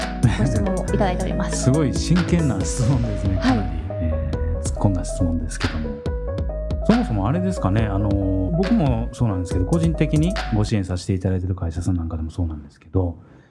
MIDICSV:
0, 0, Header, 1, 7, 480
1, 0, Start_track
1, 0, Tempo, 431655
1, 976, Time_signature, 4, 2, 24, 8
1, 11886, End_track
2, 0, Start_track
2, 0, Title_t, "Grand piano"
2, 0, Program_c, 0, 0
2, 21, Note_on_c, 0, 78, 85
2, 470, Note_off_c, 0, 78, 0
2, 498, Note_on_c, 0, 75, 88
2, 698, Note_off_c, 0, 75, 0
2, 737, Note_on_c, 0, 73, 88
2, 938, Note_off_c, 0, 73, 0
2, 982, Note_on_c, 0, 71, 94
2, 1181, Note_off_c, 0, 71, 0
2, 1216, Note_on_c, 0, 73, 72
2, 1417, Note_off_c, 0, 73, 0
2, 1457, Note_on_c, 0, 75, 85
2, 1795, Note_off_c, 0, 75, 0
2, 1809, Note_on_c, 0, 76, 76
2, 1913, Note_off_c, 0, 76, 0
2, 1934, Note_on_c, 0, 73, 85
2, 2612, Note_off_c, 0, 73, 0
2, 2656, Note_on_c, 0, 71, 78
2, 2857, Note_off_c, 0, 71, 0
2, 2898, Note_on_c, 0, 71, 87
2, 3098, Note_off_c, 0, 71, 0
2, 3136, Note_on_c, 0, 73, 80
2, 3337, Note_off_c, 0, 73, 0
2, 3376, Note_on_c, 0, 75, 80
2, 3715, Note_off_c, 0, 75, 0
2, 3740, Note_on_c, 0, 76, 78
2, 3839, Note_off_c, 0, 76, 0
2, 3858, Note_on_c, 0, 78, 87
2, 4309, Note_off_c, 0, 78, 0
2, 4338, Note_on_c, 0, 75, 88
2, 4538, Note_off_c, 0, 75, 0
2, 4580, Note_on_c, 0, 73, 89
2, 4779, Note_off_c, 0, 73, 0
2, 4817, Note_on_c, 0, 71, 100
2, 5018, Note_off_c, 0, 71, 0
2, 5056, Note_on_c, 0, 73, 78
2, 5257, Note_off_c, 0, 73, 0
2, 5299, Note_on_c, 0, 75, 91
2, 5636, Note_off_c, 0, 75, 0
2, 5657, Note_on_c, 0, 76, 80
2, 5757, Note_off_c, 0, 76, 0
2, 5779, Note_on_c, 0, 73, 77
2, 6455, Note_off_c, 0, 73, 0
2, 6496, Note_on_c, 0, 71, 72
2, 6697, Note_off_c, 0, 71, 0
2, 6739, Note_on_c, 0, 71, 96
2, 6939, Note_off_c, 0, 71, 0
2, 6979, Note_on_c, 0, 73, 87
2, 7179, Note_off_c, 0, 73, 0
2, 7219, Note_on_c, 0, 75, 85
2, 7556, Note_off_c, 0, 75, 0
2, 7581, Note_on_c, 0, 76, 79
2, 7680, Note_off_c, 0, 76, 0
2, 7700, Note_on_c, 0, 78, 83
2, 8150, Note_off_c, 0, 78, 0
2, 8178, Note_on_c, 0, 75, 88
2, 8378, Note_off_c, 0, 75, 0
2, 8416, Note_on_c, 0, 73, 83
2, 8617, Note_off_c, 0, 73, 0
2, 8659, Note_on_c, 0, 71, 91
2, 8859, Note_off_c, 0, 71, 0
2, 8897, Note_on_c, 0, 73, 76
2, 9097, Note_off_c, 0, 73, 0
2, 9137, Note_on_c, 0, 75, 84
2, 9475, Note_off_c, 0, 75, 0
2, 9490, Note_on_c, 0, 76, 75
2, 9593, Note_off_c, 0, 76, 0
2, 9616, Note_on_c, 0, 73, 82
2, 10293, Note_off_c, 0, 73, 0
2, 10338, Note_on_c, 0, 71, 75
2, 10538, Note_off_c, 0, 71, 0
2, 10579, Note_on_c, 0, 71, 88
2, 10779, Note_off_c, 0, 71, 0
2, 10816, Note_on_c, 0, 73, 84
2, 11017, Note_off_c, 0, 73, 0
2, 11057, Note_on_c, 0, 75, 80
2, 11395, Note_off_c, 0, 75, 0
2, 11421, Note_on_c, 0, 76, 79
2, 11520, Note_off_c, 0, 76, 0
2, 11539, Note_on_c, 0, 78, 88
2, 11886, Note_off_c, 0, 78, 0
2, 11886, End_track
3, 0, Start_track
3, 0, Title_t, "Ambient pad"
3, 0, Program_c, 1, 92
3, 0, Note_on_c, 1, 56, 85
3, 0, Note_on_c, 1, 63, 77
3, 0, Note_on_c, 1, 66, 78
3, 0, Note_on_c, 1, 71, 97
3, 933, Note_off_c, 1, 56, 0
3, 933, Note_off_c, 1, 71, 0
3, 958, Note_off_c, 1, 66, 0
3, 959, Note_off_c, 1, 63, 0
3, 978, Note_on_c, 1, 57, 85
3, 978, Note_on_c, 1, 61, 80
3, 978, Note_on_c, 1, 64, 79
3, 979, Note_on_c, 1, 73, 94
3, 2878, Note_off_c, 1, 57, 0
3, 2878, Note_off_c, 1, 61, 0
3, 2878, Note_off_c, 1, 64, 0
3, 2879, Note_off_c, 1, 73, 0
3, 11886, End_track
4, 0, Start_track
4, 0, Title_t, "Tine electric piano"
4, 0, Program_c, 2, 4
4, 0, Control_c, 2, 64, 127
4, 0, Note_on_c, 2, 54, 77
4, 0, Note_on_c, 2, 56, 76
4, 0, Note_on_c, 2, 59, 99
4, 16, Note_off_c, 2, 54, 0
4, 16, Note_on_c, 2, 54, 74
4, 255, Note_on_c, 2, 63, 87
4, 482, Note_off_c, 2, 54, 0
4, 495, Note_on_c, 2, 54, 96
4, 497, Note_off_c, 2, 56, 0
4, 737, Note_on_c, 2, 66, 84
4, 972, Note_on_c, 2, 52, 88
4, 976, Note_off_c, 2, 54, 0
4, 976, Note_off_c, 2, 63, 0
4, 977, Note_off_c, 2, 66, 0
4, 978, Note_off_c, 2, 59, 0
4, 989, Control_c, 2, 64, 0
4, 1176, Control_c, 2, 64, 127
4, 1218, Note_on_c, 2, 57, 79
4, 1449, Note_off_c, 2, 52, 0
4, 1463, Note_on_c, 2, 52, 78
4, 1693, Note_on_c, 2, 61, 100
4, 1918, Note_off_c, 2, 52, 0
4, 1931, Note_on_c, 2, 52, 71
4, 2173, Note_on_c, 2, 64, 81
4, 2397, Note_off_c, 2, 52, 0
4, 2411, Note_on_c, 2, 52, 97
4, 2417, Note_off_c, 2, 57, 0
4, 2656, Note_on_c, 2, 76, 88
4, 2894, Note_off_c, 2, 52, 0
4, 2895, Note_off_c, 2, 61, 0
4, 2895, Note_off_c, 2, 64, 0
4, 2896, Note_off_c, 2, 76, 0
4, 2910, Control_c, 2, 64, 0
4, 11886, End_track
5, 0, Start_track
5, 0, Title_t, "808-style bass"
5, 0, Program_c, 3, 38
5, 0, Note_on_c, 3, 32, 97
5, 241, Note_off_c, 3, 32, 0
5, 258, Note_on_c, 3, 32, 111
5, 603, Note_off_c, 3, 32, 0
5, 619, Note_on_c, 3, 32, 100
5, 963, Note_off_c, 3, 32, 0
5, 977, Note_on_c, 3, 33, 107
5, 1817, Note_on_c, 3, 37, 93
5, 1834, Note_off_c, 3, 33, 0
5, 2159, Note_off_c, 3, 37, 0
5, 2178, Note_on_c, 3, 33, 109
5, 2417, Note_on_c, 3, 45, 101
5, 2434, Note_off_c, 3, 33, 0
5, 2531, Note_off_c, 3, 45, 0
5, 2538, Note_on_c, 3, 40, 104
5, 2778, Note_on_c, 3, 45, 99
5, 2795, Note_off_c, 3, 40, 0
5, 2891, Note_off_c, 3, 45, 0
5, 2897, Note_on_c, 3, 32, 106
5, 3138, Note_on_c, 3, 44, 96
5, 3154, Note_off_c, 3, 32, 0
5, 3251, Note_off_c, 3, 44, 0
5, 3257, Note_on_c, 3, 32, 99
5, 3603, Note_off_c, 3, 32, 0
5, 3617, Note_on_c, 3, 32, 108
5, 4217, Note_on_c, 3, 44, 102
5, 4234, Note_off_c, 3, 32, 0
5, 4517, Note_on_c, 3, 32, 93
5, 4534, Note_off_c, 3, 44, 0
5, 4802, Note_off_c, 3, 32, 0
5, 4817, Note_on_c, 3, 28, 107
5, 5056, Note_on_c, 3, 40, 104
5, 5073, Note_off_c, 3, 28, 0
5, 5171, Note_off_c, 3, 40, 0
5, 5178, Note_on_c, 3, 28, 100
5, 6573, Note_off_c, 3, 28, 0
5, 6737, Note_on_c, 3, 32, 105
5, 6977, Note_on_c, 3, 44, 104
5, 6994, Note_off_c, 3, 32, 0
5, 7091, Note_off_c, 3, 44, 0
5, 7098, Note_on_c, 3, 32, 105
5, 7336, Note_on_c, 3, 33, 101
5, 7353, Note_off_c, 3, 32, 0
5, 7450, Note_off_c, 3, 33, 0
5, 7457, Note_on_c, 3, 32, 103
5, 8057, Note_on_c, 3, 44, 105
5, 8074, Note_off_c, 3, 32, 0
5, 8357, Note_on_c, 3, 32, 96
5, 8374, Note_off_c, 3, 44, 0
5, 8642, Note_off_c, 3, 32, 0
5, 8656, Note_on_c, 3, 33, 107
5, 8896, Note_on_c, 3, 37, 96
5, 8913, Note_off_c, 3, 33, 0
5, 9010, Note_off_c, 3, 37, 0
5, 9017, Note_on_c, 3, 33, 101
5, 9823, Note_off_c, 3, 33, 0
5, 9856, Note_on_c, 3, 33, 107
5, 10096, Note_off_c, 3, 33, 0
5, 10577, Note_on_c, 3, 32, 107
5, 10817, Note_on_c, 3, 44, 99
5, 10833, Note_off_c, 3, 32, 0
5, 10931, Note_off_c, 3, 44, 0
5, 10937, Note_on_c, 3, 32, 100
5, 11283, Note_off_c, 3, 32, 0
5, 11298, Note_on_c, 3, 32, 106
5, 11886, Note_off_c, 3, 32, 0
5, 11886, End_track
6, 0, Start_track
6, 0, Title_t, "Downlifter"
6, 0, Program_c, 4, 103
6, 2897, Note_on_c, 4, 60, 81
6, 6737, Note_off_c, 4, 60, 0
6, 11886, End_track
7, 0, Start_track
7, 0, Title_t, "Drums"
7, 16, Note_on_c, 9, 42, 73
7, 18, Note_on_c, 9, 39, 127
7, 127, Note_off_c, 9, 42, 0
7, 129, Note_off_c, 9, 39, 0
7, 257, Note_on_c, 9, 42, 94
7, 258, Note_on_c, 9, 36, 105
7, 368, Note_off_c, 9, 42, 0
7, 369, Note_off_c, 9, 36, 0
7, 618, Note_on_c, 9, 36, 103
7, 618, Note_on_c, 9, 42, 83
7, 729, Note_off_c, 9, 36, 0
7, 729, Note_off_c, 9, 42, 0
7, 738, Note_on_c, 9, 37, 103
7, 849, Note_off_c, 9, 37, 0
7, 857, Note_on_c, 9, 42, 77
7, 969, Note_off_c, 9, 42, 0
7, 978, Note_on_c, 9, 42, 72
7, 1089, Note_off_c, 9, 42, 0
7, 1336, Note_on_c, 9, 42, 76
7, 1448, Note_off_c, 9, 42, 0
7, 1697, Note_on_c, 9, 37, 98
7, 1808, Note_off_c, 9, 37, 0
7, 1935, Note_on_c, 9, 42, 81
7, 2047, Note_off_c, 9, 42, 0
7, 2176, Note_on_c, 9, 42, 91
7, 2177, Note_on_c, 9, 36, 99
7, 2287, Note_off_c, 9, 42, 0
7, 2289, Note_off_c, 9, 36, 0
7, 2300, Note_on_c, 9, 42, 88
7, 2411, Note_off_c, 9, 42, 0
7, 2417, Note_on_c, 9, 39, 123
7, 2528, Note_off_c, 9, 39, 0
7, 2538, Note_on_c, 9, 36, 99
7, 2649, Note_off_c, 9, 36, 0
7, 2657, Note_on_c, 9, 37, 100
7, 2657, Note_on_c, 9, 46, 68
7, 2768, Note_off_c, 9, 46, 0
7, 2769, Note_off_c, 9, 37, 0
7, 2897, Note_on_c, 9, 36, 117
7, 2897, Note_on_c, 9, 49, 90
7, 3008, Note_off_c, 9, 36, 0
7, 3008, Note_off_c, 9, 49, 0
7, 3258, Note_on_c, 9, 36, 97
7, 3369, Note_off_c, 9, 36, 0
7, 3618, Note_on_c, 9, 36, 100
7, 3729, Note_off_c, 9, 36, 0
7, 3858, Note_on_c, 9, 39, 126
7, 3969, Note_off_c, 9, 39, 0
7, 4817, Note_on_c, 9, 36, 121
7, 4928, Note_off_c, 9, 36, 0
7, 5178, Note_on_c, 9, 36, 93
7, 5289, Note_off_c, 9, 36, 0
7, 6257, Note_on_c, 9, 39, 118
7, 6368, Note_off_c, 9, 39, 0
7, 6737, Note_on_c, 9, 36, 121
7, 6848, Note_off_c, 9, 36, 0
7, 7098, Note_on_c, 9, 36, 93
7, 7209, Note_off_c, 9, 36, 0
7, 7457, Note_on_c, 9, 36, 96
7, 7568, Note_off_c, 9, 36, 0
7, 7697, Note_on_c, 9, 39, 124
7, 7808, Note_off_c, 9, 39, 0
7, 8656, Note_on_c, 9, 36, 119
7, 8767, Note_off_c, 9, 36, 0
7, 9017, Note_on_c, 9, 36, 94
7, 9128, Note_off_c, 9, 36, 0
7, 9617, Note_on_c, 9, 39, 74
7, 9728, Note_off_c, 9, 39, 0
7, 9856, Note_on_c, 9, 36, 100
7, 9967, Note_off_c, 9, 36, 0
7, 10577, Note_on_c, 9, 36, 116
7, 10577, Note_on_c, 9, 42, 69
7, 10688, Note_off_c, 9, 36, 0
7, 10688, Note_off_c, 9, 42, 0
7, 10817, Note_on_c, 9, 42, 77
7, 10929, Note_off_c, 9, 42, 0
7, 10936, Note_on_c, 9, 42, 72
7, 10938, Note_on_c, 9, 36, 98
7, 11047, Note_off_c, 9, 42, 0
7, 11049, Note_off_c, 9, 36, 0
7, 11297, Note_on_c, 9, 42, 79
7, 11298, Note_on_c, 9, 36, 98
7, 11377, Note_off_c, 9, 42, 0
7, 11377, Note_on_c, 9, 42, 65
7, 11409, Note_off_c, 9, 36, 0
7, 11457, Note_off_c, 9, 42, 0
7, 11457, Note_on_c, 9, 42, 47
7, 11538, Note_on_c, 9, 39, 124
7, 11569, Note_off_c, 9, 42, 0
7, 11649, Note_off_c, 9, 39, 0
7, 11886, End_track
0, 0, End_of_file